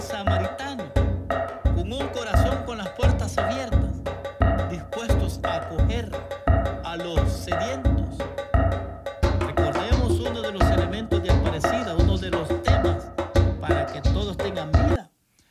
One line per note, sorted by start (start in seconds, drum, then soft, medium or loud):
0.10 cowbell soft
0.10 djembe slap soft
0.27 bombo rim medium
0.27 djembe tone medium
0.27 djembe bass medium
0.44 cowbell soft
0.44 djembe bass soft
0.62 bombo rim soft
0.62 djembe slap soft
0.79 cowbell soft
0.79 djembe slap soft
0.96 bombo rim soft
0.96 bombo low medium
0.96 cowbell medium
0.96 djembe slap medium
0.96 djembe bass medium
1.13 djembe slap soft
1.30 bombo rim medium
1.30 cowbell soft
1.30 djembe tone medium
1.48 djembe slap medium
1.65 bombo low medium
1.65 cowbell soft
1.65 djembe slap soft
1.65 djembe bass medium
2.00 bombo rim soft
2.00 cowbell soft
2.00 djembe slap medium
2.17 cowbell soft
2.34 bombo rim medium
2.34 bombo low medium
2.34 djembe bass medium
2.51 cowbell soft
2.51 djembe slap medium
2.86 bombo rim soft
2.86 cowbell soft
3.03 bombo rim soft
3.03 bombo low medium
3.03 cowbell medium
3.03 djembe slap medium
3.03 djembe bass medium
3.22 djembe slap soft
3.38 bombo rim medium
3.38 cowbell soft
3.38 djembe tone medium
3.55 djembe slap medium
3.71 bombo low medium
3.71 cowbell soft
3.71 djembe slap soft
3.71 djembe bass medium
4.06 bombo rim soft
4.06 cowbell soft
4.06 djembe slap medium
4.25 cowbell soft
4.40 bombo rim medium
4.40 bombo low medium
4.40 djembe tone medium
4.40 djembe bass medium
4.58 cowbell soft
4.58 djembe slap medium
4.93 bombo rim soft
4.93 cowbell soft
5.09 bombo rim soft
5.09 bombo low medium
5.09 cowbell medium
5.09 djembe slap medium
5.09 djembe bass medium
5.27 djembe slap soft
5.44 bombo rim medium
5.44 cowbell soft
5.44 djembe tone medium
5.62 djembe slap medium
5.78 bombo low medium
5.78 cowbell soft
5.78 djembe slap soft
5.78 djembe bass medium
6.13 bombo rim soft
6.13 cowbell soft
6.13 djembe slap medium
6.31 cowbell soft
6.47 bombo rim medium
6.47 bombo low medium
6.47 djembe tone medium
6.47 djembe bass medium
6.65 cowbell soft
6.65 djembe slap soft
6.99 bombo rim soft
6.99 cowbell soft
7.16 bombo rim soft
7.16 bombo low medium
7.16 cowbell medium
7.16 djembe slap medium
7.16 djembe bass medium
7.35 bombo rim soft
7.51 bombo rim medium
7.51 cowbell soft
7.51 djembe slap soft
7.51 djembe tone medium
7.68 djembe slap medium
7.84 bombo rim soft
7.84 bombo low loud
7.84 cowbell soft
7.84 djembe bass medium
8.03 bombo rim soft
8.03 djembe slap soft
8.20 cowbell soft
8.20 djembe slap medium
8.37 cowbell soft
8.37 djembe slap soft
8.54 bombo rim medium
8.54 bombo low medium
8.54 djembe tone medium
8.54 djembe bass medium
8.72 cowbell soft
8.72 djembe slap medium
8.89 bombo rim soft
9.06 bombo rim soft
9.06 cowbell soft
9.06 djembe slap soft
9.23 bombo rim soft
9.23 bombo low medium
9.23 cowbell medium
9.23 djembe slap medium
9.23 djembe bass medium
9.23 shekere medium
9.40 djembe slap soft
9.40 djembe slap medium
9.57 bombo rim medium
9.57 cowbell medium
9.57 djembe tone medium
9.57 djembe bass medium
9.74 djembe slap medium
9.74 shekere soft
9.91 bombo low medium
9.91 cowbell soft
9.91 djembe slap soft
9.91 djembe bass medium
9.91 shekere medium
9.93 djembe slap medium
10.09 djembe bass medium
10.09 shekere soft
10.25 bombo rim soft
10.25 cowbell medium
10.25 djembe slap medium
10.44 cowbell medium
10.60 bombo rim loud
10.60 bombo low loud
10.60 djembe slap medium
10.60 djembe tone medium
10.60 djembe bass medium
10.60 shekere medium
10.77 cowbell medium
10.77 djembe slap medium
10.77 djembe tone medium
11.12 bombo rim soft
11.12 cowbell soft
11.12 djembe bass medium
11.29 bombo rim soft
11.29 bombo low medium
11.29 cowbell medium
11.29 djembe slap medium
11.29 djembe bass medium
11.29 shekere medium
11.46 djembe slap medium
11.46 djembe slap soft
11.64 bombo rim loud
11.64 cowbell soft
11.64 djembe tone medium
11.82 djembe slap medium
11.82 shekere soft
11.99 bombo low loud
11.99 cowbell soft
11.99 djembe slap soft
11.99 djembe bass medium
11.99 shekere medium
12.16 shekere soft
12.33 bombo rim soft
12.33 cowbell medium
12.33 djembe slap medium
12.50 cowbell soft
12.50 djembe tone medium
12.67 bombo rim medium
12.67 bombo low medium
12.67 djembe tone medium
12.67 djembe bass medium
12.67 shekere medium
12.84 cowbell medium
12.84 djembe slap medium
12.84 djembe bass medium
13.18 bombo rim soft
13.18 cowbell soft
13.18 djembe slap medium
13.35 bombo rim soft
13.35 bombo low medium
13.35 cowbell medium
13.35 djembe slap medium
13.35 djembe tone medium
13.35 djembe bass medium
13.35 shekere medium
13.53 djembe slap soft
13.69 bombo rim medium
13.69 cowbell medium
13.69 djembe tone medium
13.69 djembe bass medium
13.88 djembe slap medium
13.88 shekere soft
14.04 bombo low medium
14.04 cowbell soft
14.04 djembe slap soft
14.04 djembe bass medium
14.04 shekere medium
14.22 shekere soft
14.39 bombo rim soft
14.39 cowbell soft
14.39 djembe slap medium
14.57 cowbell soft
14.73 bombo rim loud
14.73 bombo low loud
14.73 djembe tone medium
14.73 djembe bass medium
14.73 shekere medium
14.90 cowbell soft
14.90 djembe slap medium
14.90 djembe tone loud